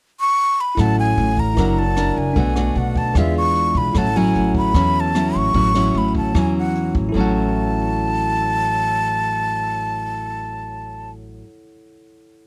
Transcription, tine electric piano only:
0, 0, Header, 1, 2, 480
1, 0, Start_track
1, 0, Key_signature, 3, "major"
1, 0, Tempo, 398406
1, 935, Time_signature, 4, 2, 24, 8
1, 15012, End_track
2, 0, Start_track
2, 0, Title_t, "Tine electric piano"
2, 0, Program_c, 0, 4
2, 904, Note_on_c, 0, 64, 44
2, 930, Note_on_c, 0, 69, 42
2, 958, Note_on_c, 0, 73, 38
2, 978, Note_on_c, 0, 78, 50
2, 1134, Control_c, 0, 64, 127
2, 1849, Note_off_c, 0, 64, 0
2, 1864, Note_on_c, 0, 64, 43
2, 1869, Note_off_c, 0, 69, 0
2, 1883, Note_off_c, 0, 73, 0
2, 1886, Note_on_c, 0, 70, 41
2, 1893, Note_off_c, 0, 78, 0
2, 1906, Control_c, 0, 64, 0
2, 1919, Note_on_c, 0, 74, 44
2, 1935, Note_on_c, 0, 78, 50
2, 2146, Control_c, 0, 64, 127
2, 2811, Note_on_c, 0, 62, 50
2, 2815, Note_off_c, 0, 64, 0
2, 2826, Note_off_c, 0, 70, 0
2, 2838, Note_on_c, 0, 69, 44
2, 2843, Note_off_c, 0, 74, 0
2, 2851, Note_off_c, 0, 78, 0
2, 2861, Control_c, 0, 64, 0
2, 2863, Note_on_c, 0, 71, 41
2, 2887, Note_on_c, 0, 78, 53
2, 3070, Control_c, 0, 64, 127
2, 3768, Note_off_c, 0, 62, 0
2, 3782, Note_off_c, 0, 69, 0
2, 3786, Note_on_c, 0, 68, 42
2, 3794, Note_off_c, 0, 71, 0
2, 3807, Note_off_c, 0, 78, 0
2, 3815, Note_on_c, 0, 74, 41
2, 3821, Control_c, 0, 64, 0
2, 3842, Note_on_c, 0, 77, 49
2, 4012, Control_c, 0, 64, 127
2, 4736, Note_off_c, 0, 68, 0
2, 4739, Note_on_c, 0, 64, 47
2, 4751, Note_off_c, 0, 74, 0
2, 4753, Note_on_c, 0, 69, 46
2, 4764, Note_off_c, 0, 77, 0
2, 4777, Note_on_c, 0, 73, 46
2, 4780, Control_c, 0, 64, 0
2, 4803, Note_on_c, 0, 78, 55
2, 4983, Control_c, 0, 64, 127
2, 8526, Note_off_c, 0, 64, 0
2, 8540, Note_on_c, 0, 64, 55
2, 8558, Note_off_c, 0, 69, 0
2, 8570, Note_off_c, 0, 73, 0
2, 8581, Note_on_c, 0, 69, 54
2, 8584, Note_off_c, 0, 78, 0
2, 8631, Control_c, 0, 64, 0
2, 8633, Note_on_c, 0, 73, 50
2, 8680, Note_on_c, 0, 78, 63
2, 8816, Control_c, 0, 64, 127
2, 13664, Note_off_c, 0, 64, 0
2, 13705, Note_off_c, 0, 69, 0
2, 13757, Note_off_c, 0, 73, 0
2, 13804, Note_off_c, 0, 78, 0
2, 15012, End_track
0, 0, End_of_file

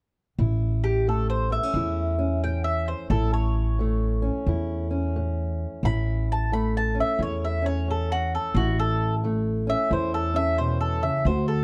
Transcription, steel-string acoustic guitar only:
0, 0, Header, 1, 2, 480
1, 0, Start_track
1, 0, Key_signature, 3, "major"
1, 0, Tempo, 679502
1, 273, Time_signature, 4, 2, 24, 8
1, 8217, End_track
2, 0, Start_track
2, 0, Title_t, "Steel-string acoustic guitar"
2, 0, Program_c, 0, 25
2, 276, Note_on_c, 0, 45, 66
2, 280, Note_on_c, 0, 64, 60
2, 720, Note_off_c, 0, 45, 0
2, 758, Note_on_c, 0, 45, 72
2, 761, Note_on_c, 0, 57, 55
2, 1060, Note_on_c, 0, 59, 53
2, 1153, Note_off_c, 0, 59, 0
2, 1153, Note_on_c, 0, 61, 46
2, 1202, Note_off_c, 0, 45, 0
2, 1239, Note_on_c, 0, 45, 65
2, 1241, Note_off_c, 0, 64, 0
2, 1243, Note_on_c, 0, 64, 60
2, 1535, Note_off_c, 0, 61, 0
2, 1544, Note_on_c, 0, 61, 57
2, 1682, Note_off_c, 0, 45, 0
2, 1724, Note_on_c, 0, 45, 75
2, 2165, Note_off_c, 0, 45, 0
2, 2199, Note_on_c, 0, 45, 70
2, 2205, Note_off_c, 0, 64, 0
2, 2208, Note_on_c, 0, 64, 60
2, 2643, Note_off_c, 0, 45, 0
2, 2678, Note_on_c, 0, 45, 70
2, 2685, Note_off_c, 0, 57, 0
2, 2688, Note_on_c, 0, 57, 57
2, 2980, Note_off_c, 0, 61, 0
2, 2982, Note_on_c, 0, 61, 60
2, 3123, Note_off_c, 0, 45, 0
2, 3163, Note_on_c, 0, 45, 65
2, 3165, Note_off_c, 0, 64, 0
2, 3168, Note_on_c, 0, 64, 63
2, 3463, Note_off_c, 0, 61, 0
2, 3465, Note_on_c, 0, 61, 56
2, 3605, Note_off_c, 0, 45, 0
2, 3645, Note_on_c, 0, 45, 73
2, 4086, Note_off_c, 0, 45, 0
2, 4130, Note_on_c, 0, 45, 69
2, 4136, Note_off_c, 0, 64, 0
2, 4139, Note_on_c, 0, 64, 61
2, 4568, Note_off_c, 0, 45, 0
2, 4607, Note_on_c, 0, 45, 72
2, 4611, Note_off_c, 0, 57, 0
2, 4613, Note_on_c, 0, 57, 61
2, 4905, Note_off_c, 0, 61, 0
2, 4908, Note_on_c, 0, 61, 57
2, 5046, Note_off_c, 0, 45, 0
2, 5084, Note_off_c, 0, 64, 0
2, 5084, Note_on_c, 0, 45, 68
2, 5087, Note_on_c, 0, 64, 61
2, 5374, Note_off_c, 0, 61, 0
2, 5383, Note_on_c, 0, 61, 61
2, 5524, Note_off_c, 0, 45, 0
2, 5567, Note_on_c, 0, 45, 76
2, 6006, Note_off_c, 0, 45, 0
2, 6017, Note_off_c, 0, 61, 0
2, 6041, Note_off_c, 0, 64, 0
2, 6050, Note_on_c, 0, 45, 75
2, 6054, Note_on_c, 0, 64, 65
2, 6487, Note_off_c, 0, 45, 0
2, 6526, Note_on_c, 0, 45, 70
2, 6528, Note_off_c, 0, 57, 0
2, 6531, Note_on_c, 0, 57, 59
2, 6830, Note_on_c, 0, 61, 58
2, 6964, Note_off_c, 0, 45, 0
2, 6996, Note_off_c, 0, 64, 0
2, 7002, Note_on_c, 0, 45, 68
2, 7006, Note_on_c, 0, 64, 61
2, 7294, Note_off_c, 0, 61, 0
2, 7303, Note_on_c, 0, 61, 59
2, 7442, Note_off_c, 0, 45, 0
2, 7482, Note_on_c, 0, 47, 62
2, 7778, Note_off_c, 0, 47, 0
2, 7788, Note_on_c, 0, 49, 56
2, 7935, Note_off_c, 0, 61, 0
2, 7958, Note_off_c, 0, 64, 0
2, 7960, Note_off_c, 0, 49, 0
2, 7966, Note_on_c, 0, 50, 71
2, 7969, Note_on_c, 0, 66, 62
2, 8217, Note_off_c, 0, 50, 0
2, 8217, Note_off_c, 0, 57, 0
2, 8217, Note_off_c, 0, 66, 0
2, 8217, End_track
0, 0, End_of_file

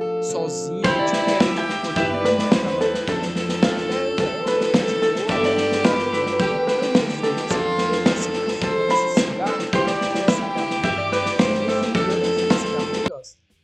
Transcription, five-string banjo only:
0, 0, Header, 1, 2, 480
1, 0, Start_track
1, 0, Key_signature, 0, "major"
1, 0, Tempo, 555042
1, 735, Time_signature, 4, 2, 24, 8
1, 11312, End_track
2, 0, Start_track
2, 0, Title_t, "Five-string banjo"
2, 0, Program_c, 0, 105
2, 740, Note_on_c, 0, 67, 93
2, 1210, Note_off_c, 0, 67, 0
2, 1216, Note_on_c, 0, 64, 74
2, 1689, Note_off_c, 0, 64, 0
2, 1700, Note_on_c, 0, 67, 91
2, 1935, Note_off_c, 0, 67, 0
2, 1948, Note_on_c, 0, 71, 76
2, 2415, Note_off_c, 0, 71, 0
2, 2429, Note_on_c, 0, 69, 81
2, 2660, Note_off_c, 0, 69, 0
2, 2670, Note_on_c, 0, 69, 96
2, 3136, Note_off_c, 0, 69, 0
2, 3151, Note_on_c, 0, 65, 93
2, 3616, Note_off_c, 0, 65, 0
2, 3630, Note_on_c, 0, 69, 100
2, 3860, Note_off_c, 0, 69, 0
2, 3870, Note_on_c, 0, 71, 92
2, 4335, Note_off_c, 0, 71, 0
2, 4342, Note_on_c, 0, 69, 81
2, 4570, Note_off_c, 0, 69, 0
2, 4580, Note_on_c, 0, 69, 109
2, 5050, Note_off_c, 0, 69, 0
2, 5058, Note_on_c, 0, 65, 76
2, 5529, Note_off_c, 0, 65, 0
2, 5534, Note_on_c, 0, 67, 85
2, 5770, Note_on_c, 0, 71, 79
2, 5771, Note_off_c, 0, 67, 0
2, 6244, Note_off_c, 0, 71, 0
2, 6256, Note_on_c, 0, 69, 84
2, 6484, Note_off_c, 0, 69, 0
2, 6495, Note_on_c, 0, 69, 99
2, 6966, Note_off_c, 0, 69, 0
2, 6982, Note_on_c, 0, 65, 83
2, 7450, Note_off_c, 0, 65, 0
2, 7468, Note_on_c, 0, 69, 87
2, 7698, Note_off_c, 0, 69, 0
2, 7702, Note_on_c, 0, 83, 87
2, 8170, Note_off_c, 0, 83, 0
2, 8187, Note_on_c, 0, 69, 82
2, 8416, Note_on_c, 0, 67, 102
2, 8417, Note_off_c, 0, 69, 0
2, 8886, Note_off_c, 0, 67, 0
2, 8893, Note_on_c, 0, 64, 86
2, 9365, Note_off_c, 0, 64, 0
2, 9380, Note_on_c, 0, 67, 83
2, 9613, Note_off_c, 0, 67, 0
2, 9620, Note_on_c, 0, 71, 80
2, 10088, Note_off_c, 0, 71, 0
2, 10102, Note_on_c, 0, 69, 79
2, 10326, Note_off_c, 0, 69, 0
2, 10336, Note_on_c, 0, 69, 100
2, 10806, Note_off_c, 0, 69, 0
2, 10815, Note_on_c, 0, 65, 76
2, 11285, Note_off_c, 0, 65, 0
2, 11312, End_track
0, 0, End_of_file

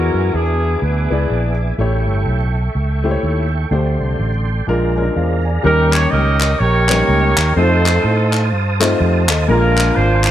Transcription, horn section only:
0, 0, Header, 1, 2, 480
1, 0, Start_track
1, 0, Tempo, 481541
1, 1776, Time_signature, 4, 2, 24, 8
1, 10271, End_track
2, 0, Start_track
2, 0, Title_t, "Horn section"
2, 0, Program_c, 0, 61
2, 0, Note_on_c, 0, 66, 60
2, 0, Note_on_c, 0, 70, 77
2, 296, Note_off_c, 0, 66, 0
2, 334, Note_off_c, 0, 70, 0
2, 346, Note_on_c, 0, 62, 54
2, 346, Note_on_c, 0, 68, 73
2, 347, Note_on_c, 0, 59, 57
2, 811, Note_off_c, 0, 62, 0
2, 811, Note_off_c, 0, 68, 0
2, 823, Note_on_c, 0, 62, 49
2, 823, Note_on_c, 0, 68, 50
2, 827, Note_on_c, 0, 71, 66
2, 1262, Note_off_c, 0, 59, 0
2, 1549, Note_off_c, 0, 71, 0
2, 1741, Note_off_c, 0, 62, 0
2, 1741, Note_off_c, 0, 68, 0
2, 5632, Note_on_c, 0, 70, 96
2, 5633, Note_on_c, 0, 67, 73
2, 5634, Note_on_c, 0, 61, 73
2, 5896, Note_off_c, 0, 70, 0
2, 5900, Note_on_c, 0, 73, 96
2, 6086, Note_off_c, 0, 67, 0
2, 6088, Note_on_c, 0, 75, 108
2, 6098, Note_on_c, 0, 67, 73
2, 6100, Note_off_c, 0, 73, 0
2, 6101, Note_on_c, 0, 70, 83
2, 6550, Note_off_c, 0, 61, 0
2, 6568, Note_on_c, 0, 73, 95
2, 6574, Note_off_c, 0, 67, 0
2, 6576, Note_off_c, 0, 70, 0
2, 6576, Note_off_c, 0, 75, 0
2, 6586, Note_on_c, 0, 67, 76
2, 6588, Note_on_c, 0, 70, 70
2, 7504, Note_off_c, 0, 67, 0
2, 7505, Note_off_c, 0, 70, 0
2, 7527, Note_on_c, 0, 72, 86
2, 7535, Note_off_c, 0, 73, 0
2, 7537, Note_on_c, 0, 69, 65
2, 7540, Note_on_c, 0, 63, 63
2, 8260, Note_off_c, 0, 72, 0
2, 8458, Note_off_c, 0, 69, 0
2, 8459, Note_off_c, 0, 63, 0
2, 9466, Note_on_c, 0, 70, 94
2, 9469, Note_on_c, 0, 62, 67
2, 9472, Note_on_c, 0, 65, 66
2, 9907, Note_off_c, 0, 70, 0
2, 9923, Note_on_c, 0, 72, 91
2, 10196, Note_off_c, 0, 72, 0
2, 10208, Note_on_c, 0, 72, 96
2, 10271, Note_off_c, 0, 62, 0
2, 10271, Note_off_c, 0, 65, 0
2, 10271, Note_off_c, 0, 72, 0
2, 10271, End_track
0, 0, End_of_file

